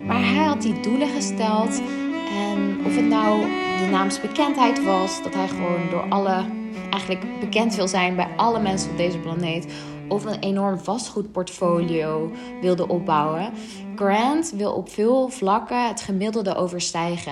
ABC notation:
X:1
M:12/8
L:1/16
Q:3/8=85
K:D
V:1 name="Cello"
[G,,G,]4 A,2 B,4 G,4 C B, C2 E4 C2 | [F,D]4 E2 F4 C4 E D C2 E4 C2 | F,4 G,2 A,4 F,4 B,2 G,2 F,4 E,2 | [D,,E,]6 D,12 z6 |
[K:Bphr] G,2 B,2 A,2 B,4 G,4 C B, A,2 G,2 A,2 B,2 |]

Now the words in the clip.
Maar hij had die doelen gesteld. En of het nou de naamsbekendheid was, dat hij gewoon door alle, eigenlijk bekend wil zijn bij alle mensen op deze planeet of een enorm vastgoedportfolio wilde opbouwen. Grant wil op veel vlakken het gemiddelde overstijgen.